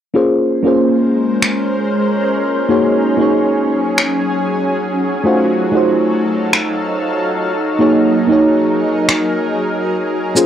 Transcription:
0.14 2.68 G#3 medium
0.14 0.59 A#3 medium
0.14 0.60 C#4 medium
0.14 5.22 C#4 medium
0.14 0.60 F4 medium
0.14 0.60 G#4 medium
0.14 2.68 A#4 medium
0.14 2.68 C5 medium
0.14 0.61 C5 medium
0.63 2.66 A#3 medium
0.63 2.67 C#4 medium
0.63 2.67 F4 medium
0.63 2.68 G#4 medium
0.68 2.69 C5 medium
1.42 finger snap medium
2.69 10.33 F#3 medium
2.69 3.15 A#3 medium
2.69 3.15 D#4 medium
2.69 3.15 F#4 medium
2.69 5.23 G#4 medium
2.69 3.15 G#4 medium
2.69 3.16 C#5 medium
3.17 5.21 A#3 medium
3.17 5.21 D#4 medium
3.17 5.22 F#4 medium
3.17 5.23 G#4 medium
3.22 5.23 C#5 medium
3.98 finger snap medium
5.24 5.70 A3 medium
5.24 5.70 D#4 medium
5.24 10.32 D#4 medium
5.24 5.71 F4 medium
5.24 5.71 F#4 medium
5.24 7.47 A4 medium
5.24 5.71 C5 medium
5.24 7.47 F5 medium
5.71 7.46 A3 medium
5.71 7.46 D#4 medium
5.71 7.47 F4 medium
5.71 7.48 F#4 medium
5.76 7.48 C5 medium
6.53 finger snap medium
7.49 10.46 G#4 medium
7.49 10.34 A#4 medium
7.79 8.25 A#3 medium
7.79 8.25 D#4 medium
7.79 8.26 F#4 medium
7.79 8.26 G#4 medium
7.79 8.26 C#5 medium
8.27 10.31 A#3 medium
8.27 10.32 D#4 medium
8.27 10.33 F#4 medium
8.27 10.33 G#4 medium
8.32 10.34 C#5 medium
9.09 finger snap medium
10.35 10.46 A#3 medium
10.35 10.46 C#4 medium
10.35 10.46 F4 medium
10.35 10.46 G#4 medium
10.35 10.46 C5 medium
10.35 shaker soft

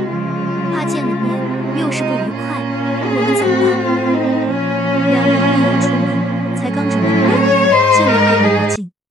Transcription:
0.00 0.12 D#3 medium
0.00 1.25 G#3 medium
0.09 1.23 C#3 medium
0.09 0.49 F3 medium
0.09 2.28 F4 medium
0.48 0.85 F#3 medium
0.86 2.34 G#3 medium
1.21 2.31 C3 medium
1.21 1.61 C4 medium
1.60 1.96 C#4 medium
1.97 2.32 D#4 medium
2.31 3.39 A#2 medium
2.31 3.43 A#3 medium
2.31 3.39 C#4 medium
2.68 3.05 C#4 medium
3.04 3.42 G#4 medium
3.41 4.51 A2 medium
3.41 4.51 C4 medium
3.41 4.53 C4 medium
3.41 3.81 F#4 medium
3.79 4.15 F4 medium
4.13 4.49 D#4 medium
4.50 6.67 A#2 medium
4.50 6.63 F3 medium
4.50 6.62 C#4 loud
4.50 6.65 C#4 medium
6.65 7.71 A2 medium
6.65 7.74 F#3 medium
6.65 7.70 C#4 medium
6.99 7.36 E4 loud
7.35 7.73 C#5 loud
7.72 8.76 G#2 medium
7.72 8.76 G#3 medium
7.72 8.76 D#4 medium
7.72 8.10 C5 loud
8.08 8.45 A#4 loud
8.44 8.76 G#4 medium

